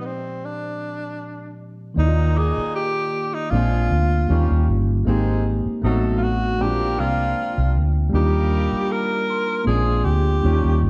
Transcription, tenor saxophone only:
0.00 B3
0.06 C4
0.45 D4
1.99 D#4
2.38 G#4
2.75 G4
3.34 D#4
3.50 F4
6.18 F4
6.23 F#4
6.62 G4
7.00 F4
8.15 G4
8.92 A#4
9.67 G#4
10.05 G4

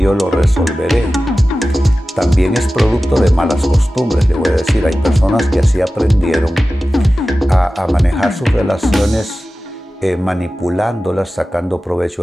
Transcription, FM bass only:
0.33 C#2
0.56 E2
1.04 C#2
1.14 G#1
1.62 C#2
1.74 C#2
2.22 C#2
2.56 C#2
2.93 C#2
3.03 C#2
3.16 C#2
3.50 C#2
3.63 C#2
4.11 C#2
4.45 C#2
4.81 C#2
4.92 C#2
5.05 C#2
5.39 C#2
5.52 C#2
6.00 C#2
6.34 C#2
6.70 C#2
6.81 C#2
6.94 C#2
7.28 C#2
7.41 C#2
7.89 C#2
8.83 B1
8.94 C#2

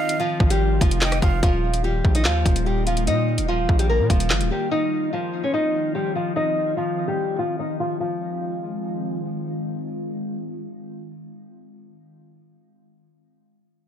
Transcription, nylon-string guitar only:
Already playing: D#4 D#5
0.20 F3 F4
0.50 G3 G4
0.81 F3 F4
1.02 D#4 D#5
1.22 F3 F4
1.43 F3 F4
1.84 G3 G4
2.15 D#4 D#5
2.25 F3 F4
2.66 G3 G4
2.87 F3 F4
3.07 D#4 D#5
3.48 F3 F4
3.79 G3 G4
3.89 A#3 A#4
4.10 F3 F4
4.51 G3 G4
4.71 D#4 D#5
5.13 F3 F4
5.43 C#4 C#5
5.54 D#4 D#5
5.95 G3 G4
6.15 F3 F4
6.36 D#4 D#5
6.77 F3 F4
7.08 G3 G4
7.39 F3 F4
7.59 D#4 D#5
7.80 F3 F4
8.00 F3

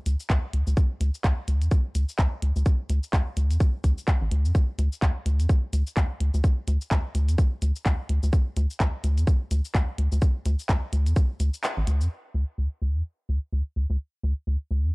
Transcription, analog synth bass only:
0.06 D2
0.30 D2
0.53 D2
0.67 D2
1.01 D2
1.24 D2
1.48 D2
1.62 E2
1.95 D2
2.19 D2
2.42 D2
2.56 D2
2.90 D2
3.13 D2
3.37 D2
3.51 E2
3.84 D2
4.21 A1
4.31 D2
4.45 F2
4.78 D2
5.02 D2
5.26 D2
5.40 E2
5.73 D2
5.97 D2
6.20 D2
6.34 D2
6.68 D2
6.91 D2
7.15 D2
7.28 E2
7.62 D2
7.86 D2
8.09 D2
8.23 D2
8.57 D2
8.80 D2
9.04 D2
9.18 E2
9.51 D2
9.75 D2
9.98 D2
10.12 D2
10.46 D2
10.69 D2
10.93 D2
11.06 E2
11.40 D2
11.77 A1
11.87 D2
12.01 F2
12.34 D2
12.58 D2
12.82 D2
12.95 E2
13.29 D2
13.53 D2
13.76 D2
13.90 D2
14.23 D2
14.47 D2
14.71 D2
14.84 E2

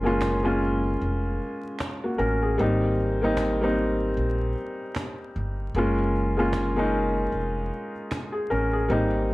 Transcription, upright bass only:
Already playing: F#1
1.01 F1
2.19 A1
2.59 G#1
4.17 A#1
5.36 G1
5.75 F#1
7.32 F1
8.51 A1
8.90 G#1

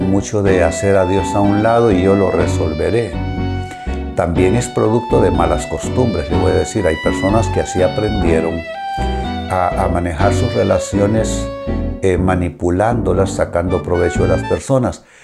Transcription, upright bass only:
Already playing: B1
0.45 E2
1.18 E2
1.42 E2
1.91 E2
2.39 F#1
3.13 F#1
3.37 F#1
3.86 C#2
4.35 B1
5.10 F#1
5.34 B1
5.83 F#1
6.32 F#1
7.04 C#2
7.29 F#1
7.77 C#2
8.07 C#2
8.13 D2
8.20 D#2
8.25 E2
8.98 B1
9.22 E2
9.71 B1
10.20 F#1
10.92 F#1
11.18 A1
11.67 E1
12.16 D2
12.91 A1
13.16 G1
13.66 D2
14.15 A1

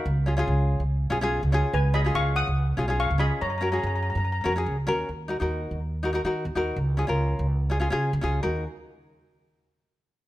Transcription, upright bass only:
0.06 C#2
0.47 C#2
0.80 C#2
1.11 B1
1.43 C#2
1.73 C#2
2.15 C#2
2.47 C#2
2.78 B1
3.10 C#2
3.42 F#2
3.83 F#2
4.15 F#2
4.46 F2
4.66 C#2
4.88 D#2
5.09 D#2
5.41 D#2
5.71 D#2
6.24 D#3
6.45 D#2
6.55 D#2
6.76 C#2
7.08 C#2
7.39 C#2
7.92 C#3
8.13 C#2
8.23 C#2
8.45 D#2

